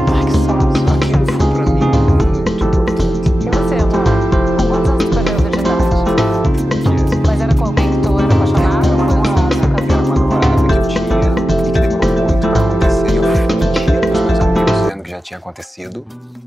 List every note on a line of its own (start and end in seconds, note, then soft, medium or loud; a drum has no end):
0.00 0.07 C#3 medium
0.00 2.16 C#3 medium
0.00 2.16 G#3 medium
0.00 0.08 C4 medium
0.00 2.16 C4 medium
0.00 0.08 D#4 medium
0.00 2.16 D#4 medium
0.00 1.94 F4 loud
0.00 2.16 F4 medium
0.07 0.30 C#2 loud
0.07 0.40 C#3 medium
0.07 0.40 C4 medium
0.07 0.40 D#4 medium
0.07 0.40 G4 loud
0.07 kick loud
0.07 shaker medium
0.22 shaker medium
0.34 0.80 C#2 loud
0.34 open hi-hat medium
0.34 high conga medium
0.34 shaker loud
0.48 1.22 C#3 medium
0.48 1.23 C4 medium
0.48 1.23 D#4 medium
0.48 1.23 G4 medium
0.48 shaker medium
0.60 kick loud
0.60 shaker medium
0.75 snare medium
0.75 high conga medium
0.75 shaker medium
0.87 1.10 C#2 medium
0.87 open hi-hat medium
0.87 low conga medium
0.87 shaker medium
1.02 cross-stick loud
1.02 snare medium
1.02 high conga soft
1.02 shaker medium
1.13 1.26 C#3 loud
1.13 kick loud
1.13 low conga medium
1.13 shaker medium
1.28 cross-stick loud
1.28 high conga medium
1.28 shaker medium
1.40 1.53 C#2 loud
1.40 1.73 C#3 medium
1.40 1.73 C4 medium
1.40 1.73 D#4 medium
1.40 1.73 G#4 loud
1.40 1.65 G#5 medium
1.40 open hi-hat medium
1.40 high conga medium
1.40 shaker loud
1.55 shaker medium
1.66 1.79 G#1 loud
1.66 1.92 F5 medium
1.66 kick medium
1.66 high tom medium
1.66 shaker medium
1.81 1.91 C#3 loud
1.81 1.91 C4 medium
1.81 1.91 D#4 medium
1.81 1.91 G#4 loud
1.81 mid tom medium
1.81 high conga medium
1.81 shaker medium
1.93 2.06 C2 medium
1.93 2.15 C#3 medium
1.93 2.15 C4 medium
1.93 2.15 D#4 medium
1.93 2.16 F4 medium
1.93 2.18 D#5 medium
1.93 mid tom loud
1.93 open hi-hat medium
1.93 shaker loud
2.08 2.18 C#2 medium
2.08 floor tom loud
2.08 shaker soft
2.20 2.55 F1 loud
2.20 2.52 F3 medium
2.20 6.41 F3 medium
2.20 14.90 C4 medium
2.20 2.52 E4 medium
2.20 6.41 E4 medium
2.20 6.41 G4 medium
2.20 2.53 G4 medium
2.20 6.41 A4 medium
2.20 2.53 A4 loud
2.20 kick loud
2.20 shaker medium
2.34 shaker medium
2.46 cross-stick loud
2.46 open hi-hat medium
2.46 high conga medium
2.46 shaker loud
2.61 2.94 G1 medium
2.61 3.35 F3 medium
2.61 3.35 E4 medium
2.61 3.35 G4 medium
2.61 3.35 A4 loud
2.61 shaker soft
2.73 kick loud
2.73 shaker medium
2.88 cross-stick medium
2.88 high conga medium
2.88 shaker medium
2.99 3.35 F1 loud
2.99 open hi-hat medium
2.99 low conga medium
2.99 shaker medium
3.14 high conga soft
3.14 shaker medium
3.26 kick loud
3.26 low conga medium
3.26 shaker medium
3.41 high conga medium
3.41 shaker medium
3.52 3.75 F1 medium
3.52 3.85 F3 medium
3.52 3.85 E4 medium
3.52 3.85 G4 medium
3.52 3.85 A4 loud
3.52 cross-stick medium
3.52 open hi-hat medium
3.52 high conga medium
3.52 shaker loud
3.67 shaker medium
3.79 4.02 G1 loud
3.79 kick medium
3.79 shaker medium
3.93 4.03 F3 medium
3.93 4.03 E4 medium
3.93 4.04 G4 medium
3.93 4.04 C5 loud
3.93 high conga medium
3.93 shaker medium
4.06 4.29 A1 medium
4.06 4.28 F3 medium
4.06 4.28 E4 medium
4.06 4.28 G4 medium
4.06 4.28 C5 loud
4.06 mid tom loud
4.06 open hi-hat medium
4.06 shaker medium
4.21 shaker soft
4.32 4.55 F1 loud
4.32 4.65 F3 medium
4.32 4.65 E4 medium
4.32 4.65 G4 medium
4.32 4.65 C5 loud
4.32 kick loud
4.32 shaker medium
4.47 shaker medium
4.59 5.05 F1 loud
4.59 open hi-hat medium
4.59 high conga medium
4.59 shaker loud
4.73 5.47 F3 medium
4.73 5.47 E4 medium
4.73 5.48 G4 medium
4.73 5.48 A4 medium
4.73 shaker soft
4.85 kick loud
4.85 shaker medium
5.00 snare medium
5.00 high conga medium
5.00 shaker medium
5.12 5.35 F1 loud
5.12 open hi-hat medium
5.12 low conga medium
5.12 shaker medium
5.26 cross-stick loud
5.26 snare medium
5.26 high conga soft
5.26 shaker medium
5.38 5.74 A1 loud
5.38 kick loud
5.38 low conga medium
5.38 shaker medium
5.53 cross-stick loud
5.53 high conga medium
5.53 shaker medium
5.65 5.97 F3 medium
5.65 5.97 E4 medium
5.65 5.98 G4 medium
5.65 5.98 C5 loud
5.65 5.79 C6 medium
5.65 open hi-hat medium
5.65 high conga medium
5.65 shaker loud
5.79 5.90 A1 loud
5.79 5.91 A5 medium
5.79 shaker medium
5.91 6.19 F1 loud
5.91 6.16 F5 medium
5.91 kick medium
5.91 shaker medium
6.06 6.16 F3 medium
6.06 6.16 E4 medium
6.06 6.16 G4 medium
6.06 6.16 A4 loud
6.06 high conga medium
6.06 shaker medium
6.18 6.46 G1 medium
6.18 6.40 F3 medium
6.18 6.40 E4 medium
6.18 6.40 G4 medium
6.18 6.40 A4 loud
6.18 6.43 E5 medium
6.18 cross-stick loud
6.18 snare medium
6.18 mid tom loud
6.18 open hi-hat medium
6.18 shaker medium
6.33 shaker soft
6.44 6.80 C#2 loud
6.44 6.77 C#3 medium
6.44 10.66 C#3 medium
6.44 10.66 G#3 medium
6.44 6.77 C4 medium
6.44 10.66 D#4 medium
6.44 6.77 D#4 medium
6.44 10.66 F4 medium
6.44 6.77 F4 medium
6.44 kick loud
6.44 shaker medium
6.59 shaker medium
6.71 cross-stick loud
6.71 open hi-hat medium
6.71 high conga medium
6.71 shaker loud
6.86 7.19 F2 medium
6.86 7.60 C#3 medium
6.86 7.60 C4 medium
6.86 7.60 D#4 medium
6.86 7.60 G#4 loud
6.86 shaker soft
6.98 kick loud
6.98 shaker medium
7.12 cross-stick medium
7.12 high conga medium
7.12 shaker medium
7.24 7.60 C#2 loud
7.24 open hi-hat medium
7.24 low conga medium
7.24 shaker medium
7.39 high conga soft
7.39 shaker medium
7.51 kick loud
7.51 low conga medium
7.51 shaker medium
7.65 high conga medium
7.65 shaker medium
7.77 8.00 C2 loud
7.77 8.10 C#3 medium
7.77 8.10 C4 medium
7.77 8.10 D#4 medium
7.77 8.10 G4 loud
7.77 cross-stick loud
7.77 open hi-hat medium
7.77 high conga medium
7.77 shaker loud
7.92 shaker medium
8.04 8.27 C#2 medium
8.04 kick medium
8.04 shaker medium
8.18 8.28 C#3 medium
8.18 8.28 C4 medium
8.18 8.28 D#4 medium
8.18 8.29 G4 loud
8.18 high conga medium
8.18 shaker medium
8.30 8.53 F2 loud
8.30 8.52 C#3 medium
8.30 8.52 C4 medium
8.30 8.53 D#4 medium
8.30 8.53 F4 loud
8.30 mid tom loud
8.30 open hi-hat medium
8.30 shaker medium
8.46 shaker soft
8.57 8.80 C#2 loud
8.57 8.89 C#3 medium
8.57 8.90 C4 medium
8.57 8.90 D#4 medium
8.57 8.90 F4 loud
8.57 kick loud
8.57 low conga medium
8.57 shaker medium
8.71 shaker medium
8.83 9.29 C#2 loud
8.83 open hi-hat medium
8.83 high conga medium
8.83 shaker loud
8.98 9.72 C#3 medium
8.98 9.72 C4 medium
8.98 9.72 D#4 medium
8.98 9.73 F4 medium
8.98 shaker soft
9.10 kick loud
9.10 shaker medium
9.25 snare medium
9.25 high conga medium
9.25 shaker medium
9.37 9.60 C#2 loud
9.37 open hi-hat medium
9.37 low conga medium
9.37 shaker medium
9.51 cross-stick loud
9.51 snare medium
9.51 high conga soft
9.51 shaker medium
9.63 9.76 C#3 loud
9.63 kick loud
9.63 low conga medium
9.63 shaker medium
9.78 cross-stick loud
9.78 high conga medium
9.78 shaker medium
9.89 10.02 C#2 loud
9.89 10.22 C#3 loud
9.89 10.22 C4 medium
9.89 10.22 D#4 medium
9.89 10.23 G4 loud
9.89 open hi-hat medium
9.89 high conga medium
9.89 shaker loud
10.04 shaker medium
10.16 10.29 C2 loud
10.16 10.66 C6 medium
10.16 kick medium
10.16 shaker medium
10.30 10.40 C#3 medium
10.30 10.41 C4 medium
10.30 10.41 D#4 medium
10.30 10.41 F4 loud
10.30 high conga medium
10.30 shaker medium
10.43 10.55 C#2 medium
10.43 10.65 C#3 medium
10.43 10.65 C4 medium
10.43 10.65 D#4 medium
10.43 10.65 F4 loud
10.43 cross-stick medium
10.43 snare medium
10.43 mid tom medium
10.43 open hi-hat medium
10.43 shaker loud
10.57 10.68 C2 medium
10.57 shaker soft
10.69 11.05 F1 loud
10.69 11.02 F3 medium
10.69 14.90 F3 medium
10.69 14.90 E4 medium
10.69 11.02 E4 medium
10.69 11.07 G4 loud
10.69 14.90 G4 medium
10.69 11.02 G4 medium
10.69 14.90 A4 medium
10.69 11.07 A4 medium
10.69 11.02 A4 medium
10.69 11.07 E5 loud
10.69 kick loud
10.69 shaker medium
10.84 shaker medium
10.96 cross-stick loud
10.96 open hi-hat medium
10.96 high conga medium
10.96 shaker loud
11.10 11.44 G1 medium
11.10 11.84 F3 medium
11.10 11.84 E4 medium
11.10 11.46 G4 medium
11.10 11.85 G4 medium
11.10 11.46 A4 medium
11.10 11.85 A4 loud
11.10 11.46 E5 medium
11.10 shaker soft
11.22 kick loud
11.22 shaker medium
11.37 cross-stick medium
11.37 high conga medium
11.37 shaker medium
11.49 11.85 F1 loud
11.49 11.74 G4 medium
11.49 11.74 A4 medium
11.49 11.74 E5 medium
11.49 open hi-hat medium
11.49 low conga medium
11.49 shaker medium
11.63 high conga soft
11.63 shaker medium
11.75 12.13 G4 loud
11.75 12.13 A4 medium
11.75 12.13 E5 loud
11.75 kick loud
11.75 low conga medium
11.75 shaker medium
11.90 high conga medium
11.90 shaker medium
12.02 12.25 F1 loud
12.02 12.34 F3 medium
12.02 12.35 E4 medium
12.02 12.35 G4 medium
12.02 12.35 C5 loud
12.02 cross-stick loud
12.02 open hi-hat medium
12.02 high conga medium
12.02 shaker loud
12.16 12.25 G4 medium
12.16 12.25 A4 medium
12.16 12.25 E5 medium
12.16 shaker medium
12.28 12.52 G1 loud
12.28 kick medium
12.28 shaker medium
12.43 12.53 F3 medium
12.43 12.53 E4 medium
12.43 12.51 G4 medium
12.43 12.53 G4 medium
12.43 12.51 A4 medium
12.43 12.53 A4 loud
12.43 12.51 E5 medium
12.43 high conga medium
12.43 shaker soft
12.55 12.78 A1 medium
12.55 12.77 F3 medium
12.55 12.77 E4 medium
12.55 12.77 G4 medium
12.55 12.77 C5 loud
12.55 mid tom loud
12.55 open hi-hat medium
12.55 shaker loud
12.70 shaker soft
12.81 13.05 F1 loud
12.81 13.14 F3 medium
12.81 13.14 E4 medium
12.81 13.19 G4 loud
12.81 13.14 G4 medium
12.81 13.19 A4 medium
12.81 13.15 C5 loud
12.81 13.20 E5 loud
12.81 kick loud
12.81 shaker medium
12.96 shaker medium
13.08 13.54 F1 loud
13.08 open hi-hat medium
13.08 high conga medium
13.08 shaker loud
13.22 13.97 F3 medium
13.22 13.97 E4 medium
13.22 13.58 G4 medium
13.22 13.97 G4 medium
13.22 13.59 A4 medium
13.22 13.29 B4 medium
13.22 13.59 E5 medium
13.22 shaker soft
13.30 14.00 C5 medium
13.35 kick loud
13.35 shaker medium
13.49 snare medium
13.49 high conga medium
13.49 shaker medium
13.61 13.84 F1 loud
13.61 13.86 G4 medium
13.61 13.86 A4 medium
13.61 13.86 E5 medium
13.61 open hi-hat medium
13.61 low conga medium
13.61 shaker medium
13.76 cross-stick loud
13.76 snare medium
13.76 high conga soft
13.76 shaker medium
13.87 14.24 A1 loud
13.87 14.25 G4 loud
13.87 14.26 A4 medium
13.87 14.26 E5 loud
13.87 kick loud
13.87 low conga medium
13.87 shaker medium
14.03 cross-stick loud
14.03 high conga medium
14.03 shaker medium
14.14 14.47 F3 medium
14.14 14.47 E4 medium
14.14 14.47 G4 medium
14.14 14.47 A4 loud
14.14 14.39 F5 medium
14.14 open hi-hat medium
14.14 high conga medium
14.14 shaker loud
14.29 14.39 A1 medium
14.29 14.65 G4 medium
14.29 14.65 A4 medium
14.29 14.65 E5 medium
14.29 shaker medium
14.41 14.69 F1 loud
14.41 14.90 A5 medium
14.41 kick medium
14.41 shaker medium
14.55 14.65 F3 medium
14.55 14.65 E4 medium
14.55 14.65 G4 medium
14.55 14.66 A4 loud
14.55 high conga medium
14.55 shaker medium
14.67 14.90 G1 medium
14.67 14.90 F3 medium
14.67 14.90 E4 medium
14.67 14.90 G4 medium
14.67 14.90 A4 medium
14.67 14.90 C5 loud
14.67 14.90 E5 medium
14.67 cross-stick loud
14.67 snare medium
14.67 mid tom loud
14.67 open hi-hat medium
14.67 shaker loud
14.83 shaker soft